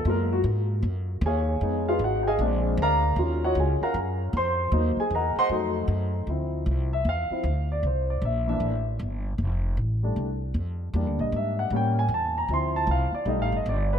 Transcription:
X:1
M:4/4
L:1/8
Q:"Swing" 1/4=154
K:Fphr
V:1 name="Grand piano"
B G z4 [Adfa]2- | [Adfa] [FA_cf] [Gg] [Aef=ga] z2 [B=dfb]2- | [B=dfb] [G_deg] [Aa] [Bfgb] z2 [cc']2- | [cc'] [Aa] [Begb] [cegc'] z4 |
[K:Dm] z3 e f3 d | c d e e2 z3 | z8 | z _e =e ^f g ^g a b |
c' a f d (3^d f d =d =B |]
V:2 name="Grand piano"
[A,B,F] z6 z | [A,_CE]4 [A,=C=D]3 z | [DFG]8 | [G,B,E] z3 [G,=A,E]4 |
[K:Dm] [F,CE]3 z2 [F,CE] z2 | z3 [E,B,D] z4 | z3 [G,A,D] z4 | [G,B,D]4 [G,B,^C] z3 |
[F,CE]3 z [G,A,^D] z3 |]
V:3 name="Upright bass" clef=bass
G,,2 A,,2 G,,2 E,,2 | F,,2 A,,,2 B,,,2 =D,,2 | E,,2 D,, z G,,2 F,,2 | E,, z =E,, z F,,2 G,,2 |
[K:Dm] D,,2 C,,2 E,, z D,,2 | C,,2 B,,,2 A,,,2 G,,,2 | F,,,2 A,,,2 C,,2 F,,2 | (3E,, D,, B,,, ^G,,2 A,,2 E,,2 |
D,,2 C,, z (3=B,,, A,,, G,,, G,,,2 |]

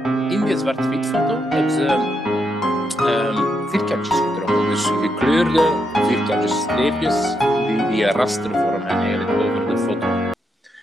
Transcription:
X:1
M:2/4
L:1/16
Q:1/4=81
K:Ab
V:1 name="Upright piano"
e4 z2 f2 | [K:Db] g2 a4 c'2 | e'2 d'4 b2 | c'2 c'4 b2 |
a2 g b e2 f g | a2 g4 f2 | g2 B4 d2 |]
V:2 name="Upright piano"
C,2 [E,CA]2 C,2 [E,CA]2 | [K:Db] E,2 [G,CA]2 A,,2 [G,CA]2 | [D,F]2 [F,DA]2 A,,2 [F,DA]2 | [A,,C]2 [G,EA]2 E,,2 [G,EA]2 |
[A,,C]2 [G,EA]2 E,,2 [G,EA]2 | [D,F]2 [F,DA]2 A,,2 [F,DA]2 | [G,,B,]2 [A,,C]2 [B,,D]2 [G,,B,]2 |]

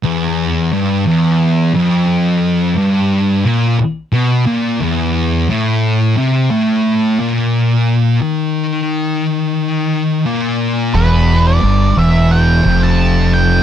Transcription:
X:1
M:4/4
L:1/16
Q:1/4=88
K:Ador
V:1 name="Lead electric guitar"
z16 | z16 | z16 | z16 |
B3 d3 e2 g3 a3 g2 |]
V:2 name="Distorted electric guitar" clef=bass
E,,4 G,,2 E,,4 =F,,6 | G,,4 ^A,,2 z2 B,,2 A,,2 E,,4 | A,,4 C,2 A,,4 ^A,,6 | _E,12 ^A,,4 |
E,,4 G,,2 E,,4 =F,,6 |]
V:3 name="Distorted electric guitar" clef=bass
E,,4 G,,2 E,,4 =F,,6 | G,,4 ^A,,2 z2 B,,2 A,,2 E,,4 | A,,4 C,2 A,,4 ^A,,6 | _E,12 ^A,,4 |
E,,4 G,,2 E,,4 =F,,6 |]
V:4 name="Fingered electric bass" clef=bass
z16 | z16 | z16 | z16 |
E,,,4 G,,,2 E,,,4 =F,,,6 |]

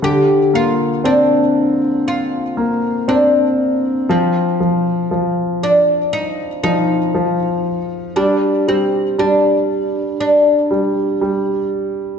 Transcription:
X:1
M:4/4
L:1/8
Q:1/4=59
K:Bb
V:1 name="Oud"
G F D2 F2 D2 | C2 z D E E3 | D C D2 D3 z |]
V:2 name="Grand piano" clef=bass
D, B, C3 B, C2 | F, F, F,3 F, F,2 | G, G, G,3 G, G,2 |]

